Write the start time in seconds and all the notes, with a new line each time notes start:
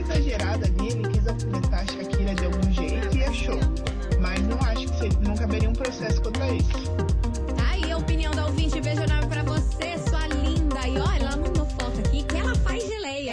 Already playing: C2 D#4 F4 A#4
0.05 shaker
0.15 A#4, kick, closed hi-hat, shaker
0.29 closed hi-hat
0.40 F2 C4, finger snap, shaker
0.54 C4, closed hi-hat, shaker
0.64 kick, closed hi-hat, shaker
0.79 C4, closed hi-hat
0.89 A#2, shaker
1.04 G4, shaker
1.14 kick, closed hi-hat, shaker
1.28 A#3, closed hi-hat
1.39 shaker
1.53 C4, shaker
1.63 C2 C4 G4 D5, kick, closed hi-hat, shaker
1.78 closed hi-hat
1.88 C4, finger snap, shaker
2.04 shaker
2.13 A#4, kick, closed hi-hat, shaker
2.28 closed hi-hat
2.38 C2 C4, finger snap, shaker
2.53 C4, closed hi-hat, shaker
2.63 C2, kick, closed hi-hat, shaker
2.77 C4, closed hi-hat
2.88 C2, shaker
3.02 G4, shaker
3.12 kick, closed hi-hat, shaker
3.27 A#3, closed hi-hat
3.37 G1, shaker
3.52 C4, shaker
3.62 C4 F4, kick, closed hi-hat, shaker
3.77 closed hi-hat, shaker
3.87 C4, finger snap, kick, shaker
4.02 shaker
4.12 A#4, kick, closed hi-hat, shaker
4.26 closed hi-hat
4.36 C2 C4, finger snap, shaker
4.51 C4, closed hi-hat, shaker
4.61 kick, closed hi-hat, shaker
4.76 C4, closed hi-hat
4.86 D#2, shaker
5.01 F4, shaker
5.11 kick, closed hi-hat, shaker
5.25 A#3, closed hi-hat
5.36 shaker
5.50 C4, shaker
5.60 F2 C4 D#4 A#4, kick, closed hi-hat, shaker
5.75 closed hi-hat
5.85 C4, finger snap, shaker
6.00 mid tom, shaker
6.10 A#4, kick, closed hi-hat, shaker
6.24 closed hi-hat
6.35 F2 C4, finger snap, shaker
6.49 C4, closed hi-hat, shaker
6.59 F2, kick, closed hi-hat, shaker
6.74 C4, closed hi-hat
6.84 F2, shaker
6.99 G4, mid tom, shaker
7.09 kick, closed hi-hat, shaker
7.24 A#3, closed hi-hat
7.34 C2, shaker
7.49 C4, shaker
7.58 C4 G4, kick, closed hi-hat, shaker
7.73 closed hi-hat
7.83 C4, finger snap, shaker
7.98 mid tom, shaker
8.08 A#4, kick, closed hi-hat, shaker
8.23 closed hi-hat
8.33 F2 C4, finger snap, shaker
8.48 C4, closed hi-hat, shaker
8.58 kick, closed hi-hat, mid tom, shaker
8.72 C4, closed hi-hat
8.83 A#2, shaker
8.97 G4, shaker
9.07 kick, closed hi-hat, shaker
9.22 A#3, closed hi-hat
9.33 shaker
9.47 C4, shaker
9.57 C2 C4 D5, kick, closed hi-hat, shaker
9.72 closed hi-hat
9.82 C4, finger snap, shaker
9.96 mid tom, shaker
10.07 A#4, kick, closed hi-hat, shaker
10.21 closed hi-hat
10.31 C2 C4, finger snap, shaker
10.46 C4, closed hi-hat, shaker
10.56 C2, kick, closed hi-hat, shaker
10.71 C4, closed hi-hat
10.81 C2, shaker
10.96 G4, mid tom, shaker
11.06 kick, closed hi-hat, shaker
11.20 A#3, closed hi-hat
11.31 G1, shaker
11.45 C4, shaker
11.55 C4, kick, closed hi-hat, shaker
11.70 closed hi-hat, shaker
11.80 C4, finger snap, shaker
11.95 closed hi-hat, mid tom, shaker
12.05 A#4, kick, closed hi-hat, shaker
12.19 closed hi-hat, shaker
12.30 C2 C4, finger snap, shaker
12.44 C4, closed hi-hat, shaker
12.54 kick, closed hi-hat, mid tom, shaker
12.69 C4, closed hi-hat, shaker
12.80 shaker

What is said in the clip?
exagerada ali, ele quis alfinetar a Shakira de algum jeito e É, faz achou. tempo, né? Mas não acho que seria, não caberia um processo quanto a isso. Tá aí a opinião da ouvinte. Beijo enorme pra você, sua linda. E ó, ela mandou foto aqui que ela faz geleia.